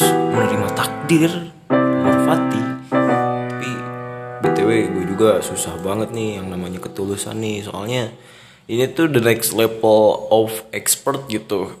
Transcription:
upright piano
0.00 E3 B3 F#4 G4
0.33 A2 A3 C4 B4
1.70 C3 C4 E4 D5
2.04 C3 C4 E4 D5
2.92 C3 C4 E4 D5
3.07 B2 B3 F#4 D5
4.44 E3 B3 F#4 G4

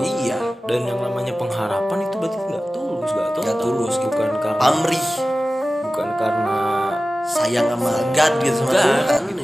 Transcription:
bassoon
Already playing: C4
0.40 A#3
0.63 A3
0.85 G3
1.30 F3
1.71 G3
2.14 A3
2.38 G3
2.58 F3
3.02 D#4
3.44 A#3
3.87 C4
4.11 D4
4.31 D#4
4.75 F4
5.17 C4
5.62 D4
5.83 D#4
6.03 F4
6.47 G4
6.91 F4
7.35 D#4
7.59 D4
7.81 C4
8.22 A#3
8.66 C4
9.08 D4

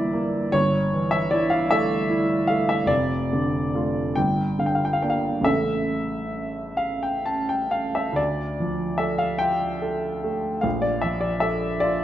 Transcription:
grand piano
Already playing: G1 E3 A#3 E4 D5 E5
0.13 A#3
0.52 G1 C#5
0.93 E3
1.11 E5
1.31 E4 D5
1.50 F5
1.71 A3 E5
2.10 E4
2.47 A3 F5
2.69 E5
2.86 F1 D5
3.33 D3
3.75 A3 F4
4.16 G1 G5
4.59 D3 F5
4.66 G5
4.75 F5
4.85 G5
4.93 F5
5.02 A#3 D4 G5
5.10 F5
5.41 A1 C#3 A3 E5
5.45 A4
6.77 F5
7.03 G5
7.26 A5
7.49 G5
7.71 F5
7.95 E5
8.13 D2 D5
8.60 F3
8.98 A4 E5
9.18 F5
9.39 F4 G5
9.82 A4
10.24 A3
10.61 A#1 F5
10.82 D5
11.02 F3 E5
11.21 D5
11.40 A4 E5
11.80 F4 D5

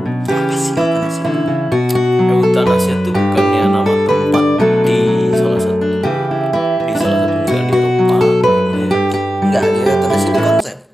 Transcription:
steel-string acoustic guitar
Already playing: F#3 C#4 D4 B4
0.05 B2
0.28 C#3 E3 C#4 G4
0.77 E3 E4
1.02 C#4
1.24 D3 E4
1.47 C#3
1.71 B2 F#4
1.95 F#4
2.19 F#3
2.43 A4
2.65 F#2 B4
2.91 D4
3.14 G2 G4
3.37 G4
3.62 G3
3.86 A4
4.09 D3 B4
4.34 D5
4.58 B2 F#3 A3 D4 A4
4.84 D4
5.07 F#3
5.33 A3
5.56 F#2
5.81 D4
6.03 C#3 E3 E4 G4
6.31 E4
6.53 E3 E4
6.80 E3
6.95 D4
7.00 G2 E4
7.28 E3
7.48 B2 F#4
7.72 F#4
7.99 F#3
8.21 A4
8.43 F#2 B4
8.73 D4
8.91 G2 G4
9.14 G4
9.42 G3
9.62 A4
9.86 F#2 G4
10.10 G2 E4
10.34 A2 E3 C#4 E4

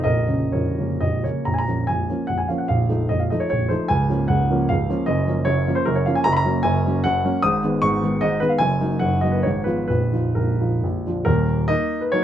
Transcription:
grand piano
0.04 A#0 A#1 A#4 D#5
0.29 C#3 A#3 C#4
0.52 A#0 A#1 A#4 C#5
0.79 C#3 A#3 C#4
1.00 A#0 A#1 D#5
1.24 C#3 A#3 C#4 C#5
1.45 A#0 A#1 A#5
1.54 G#5
1.58 A#5
1.68 F3 A#3 C#4
1.87 A#0 A#1 G#5
2.10 F3 A#3 C#4
2.27 A#0 A#1 F#5
2.38 G#5
2.48 F3 A#3 C#4 F5
2.58 F#5
2.68 A#0 A#1 F5
2.89 F3 A3 D#4
3.09 A#0 A#1 D#5
3.19 F5
3.30 F3 A3 D#4 D#5
3.40 C#5
3.50 A#0 A#1 C#5
3.69 F3 A3 D#4 C5
3.88 C#1 C#2 G#5
4.09 F3 A#3 C#4
4.28 C#1 C#2 F#5
4.51 F3 A#3 C#4
4.69 C#1 C#2 F5
4.90 F3 A#3 C#4
5.06 F#1 F#2 D#5
5.27 F3 A#3 C#4
5.45 F#1 F#2 C#5
5.67 F3 A#3 C#4
5.75 C5
5.86 F#1 F#2 A#4
5.96 C#5
6.06 F3 A#3 C#4 F5
6.15 G#5
6.24 F#1 F#2 A#5
6.33 B5
6.37 A#5
6.45 F#3 A#3 C#4
6.63 F#1 F#2 G#5
6.86 F#3 A#3 C#4
7.04 F#1 F#2 F#5
7.24 F#3 A#3 C#4
7.42 G#1 G#2 D#6
7.64 D#3 G#3 B3
7.82 G#1 G#2 C#6
8.03 D#3 G#3 B3
8.21 G#1 G#2 D#5
8.40 D#3 G#3 B3 B4
8.49 F5
8.58 F#1 F#2 G#5
8.80 F#3 A#3 D#4
8.99 F#1 F#2 F#5
9.21 F#3 A#3 D#4 D#5
9.32 B4
9.43 G#1 G#2 C#5
9.64 F3 B3 F4 B4
9.88 A#0 A#1 B4
10.13 F3 D#4 F4
10.35 A#0 A#1 A#4
10.61 F3 D#4 F4
10.83 A#0 A#1
11.07 F3 D4 F4
11.25 D#1 D#2 A#4
11.68 A#3 D#4 D#5
12.01 B4
12.12 F#3 A#3 D#4 C#5

